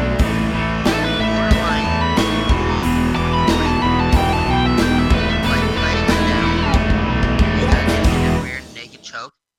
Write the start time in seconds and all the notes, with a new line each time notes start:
Already playing: B1 D3 A3 D4
0.19 A1 A2 E3 A3, kick, open hi-hat
0.53 A1 A2 E3 A3
0.85 A1 A2 E3 A3 A4, snare, open hi-hat
1.04 B4
1.19 A1 A2 E3 A3 E5
1.51 A1 A2 E3 A3 E5, kick, open hi-hat
1.69 A5
1.84 E2 A2 E3 A3
2.01 B5
2.16 A1 A2 E3 A3 C#6, snare, open hi-hat
2.49 E1 E2 B2 E3, kick
2.81 E1 E2 B2 E3, open hi-hat
3.14 E1 E2 B2 E3 D6
3.33 B5
3.47 E1 E2 B2 E3 A#5, snare, open hi-hat
3.66 A5
3.80 E1 E2 B2 E3 B5
4.00 A5
4.12 E1 E2 B2 E3, kick, open hi-hat
4.17 G5
4.33 A5
4.45 B1 E2 B2 E3
4.50 G5
4.66 E5
4.78 E1 E2 B2 E3, snare, open hi-hat
4.82 G5
4.99 E5
5.10 E1 A2 E3 A3 B4, kick
5.29 E5
5.43 E1 A2 E3 A3 B4, open hi-hat
5.62 A4
5.76 E1 A2 E3 A3 B4
5.94 A4
6.08 E1 A2 E3 A3 E4, snare, open hi-hat
6.41 E1 A2 E3 A3
6.73 E1 A2 E3 A3, kick
6.90 kick
7.06 B1 A2 E3 A3
7.23 kick
7.39 E1 A2 E3 A3, kick
7.72 E1 A2 E3 A3, kick
7.88 snare
8.04 E1 E2 B2 E3, kick, open hi-hat